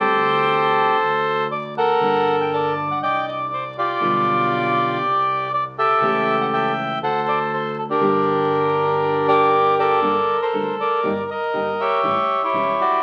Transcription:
Already playing: G4 A4 C5
0.00 D2 D3 G3 C4 G4
1.00 D2
1.51 D5
1.78 A4 A#4 F#5
1.99 G1 D3 G3 A#3 D4
2.41 G5
2.54 D5 A5
2.91 F#5
3.01 C2 D5 D#5 G5
3.28 D#5
3.54 C5
3.78 F4 G4 D5
4.00 B1 B2 D3 G3 B3 F4
5.01 C2
5.53 D5
5.78 G4 A4 E5
6.00 C#2 C#3 E3 A3 C#4 G4
6.41 F#5
6.53 E5 G5
7.00 D2 A4 C5 F#5
7.28 D5
7.53 C5
7.78 A4
7.90 D4 G4 A#4
7.99 G1 D3 G3 A#3 D4 G4
9.28 G4 A#4 D5
9.79 A4 A#4 D5
10.02 G1 D3 G3 A#3 D4 A4
10.42 A4 C5
10.53 D2 D3 G3 A#3 D4 A4
10.80 A#4 D5
11.03 G1 D3 G3 A#3 D#4 G4
11.31 A#4 D#5
11.53 G1 D3 G3 A#3 D#4 G4
11.80 G4 C#5 E5
12.03 A1 E3 G3 C#4 E4
12.43 E4 G4 C#5
12.53 E1 E3 G3 C#4 E4
12.80 F#4 D5

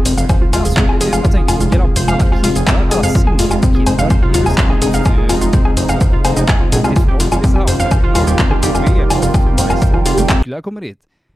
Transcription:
Already playing: C3 G#3 F4, impact
0.06 F1 C5, open hi-hat, shaker
0.18 F1 F5, shaker
0.29 C5, kick, low woodblock, shaker
0.41 F4
0.53 D#1 F4, open hi-hat, low woodblock, shaker
0.65 D#1 G#4, shaker
0.77 C4, kick, clap, shaker
0.89 G#4, low woodblock
1.01 F1 G#4, open hi-hat, shaker
1.13 F1 F5, low woodblock, shaker
1.25 F4, kick, shaker
1.37 G#4
1.48 F1 F4, open hi-hat, low woodblock, shaker
1.60 F1 F4, shaker
1.72 C4, kick, low woodblock, shaker
1.84 G#4
1.96 F1 C5, open hi-hat, shaker
2.08 F1 F5, low woodblock, shaker
2.20 C5, kick, shaker
2.32 F4, low woodblock
2.44 F1 F4, open hi-hat, shaker
2.56 F1 G#4, shaker
2.68 C4, kick, clap, low woodblock, shaker
2.80 G#4
2.91 F1 G#4, open hi-hat, low woodblock, shaker
3.03 F2 F5, shaker
3.15 D#4 F4, kick, shaker
3.27 G#4, low woodblock
3.39 F1 F4, open hi-hat, shaker
3.51 F1 F4, low woodblock, shaker
3.63 C4, kick, shaker
3.75 G#4
3.87 F1 C5, open hi-hat, low woodblock, shaker
3.99 F1 F5, shaker
4.10 C5, kick, low woodblock, shaker
4.22 F4
4.34 D#1 F4, open hi-hat, shaker
4.46 D#1 G#4, low woodblock, shaker
4.58 C4, kick, clap, shaker
4.70 G#4, low woodblock
4.82 F1 G#4, open hi-hat, shaker
4.94 F1 F5, shaker
5.06 F4, kick, low woodblock, shaker
5.18 G#4
5.29 F1 F4, open hi-hat, low woodblock, shaker
5.41 F1 F4, shaker
5.53 C4, kick, shaker
5.65 G#4, low woodblock
5.77 F1 C5, open hi-hat, shaker
5.89 F1 F5, low woodblock, shaker
6.01 C5, kick, shaker
6.13 F4
6.25 F1 C5, open hi-hat, low woodblock, shaker
6.37 F1 D#4, shaker
6.48 G#5, kick, clap, low woodblock, shaker
6.61 F4
6.72 A#1 G#4, open hi-hat, shaker
6.84 C2 F4, low woodblock, shaker
6.96 D#3 G3 D#4 F4, kick, low woodblock, shaker
7.07 G4 A#4
7.20 F1 F4, open hi-hat, shaker
7.32 F1 F4, low woodblock, shaker
7.44 C4 G5, kick, shaker
7.56 G4, low woodblock
7.68 F1 C5, open hi-hat, shaker
7.80 F1 F5, shaker
7.91 C5, kick, low woodblock, shaker
8.03 F4
8.15 D#1 F4, open hi-hat, low woodblock, shaker
8.27 D#1 G4, shaker
8.39 C4, kick, clap, shaker
8.51 G4, low woodblock
8.63 F1 G4, open hi-hat, shaker
8.75 F1 F4, low woodblock, shaker
8.87 F4, kick, shaker
8.99 G4
9.10 F1 F4, open hi-hat, low woodblock, shaker
9.22 F1 F4, shaker
9.34 C4, kick, low woodblock, shaker
9.46 G4
9.58 F1 C5, open hi-hat, shaker
9.70 F1 F5, low woodblock, shaker
9.82 C5, kick, shaker
9.94 F4, low woodblock
10.06 F1 F4, open hi-hat, shaker
10.18 F1 G4, shaker
10.29 C4, kick, clap, low woodblock, shaker

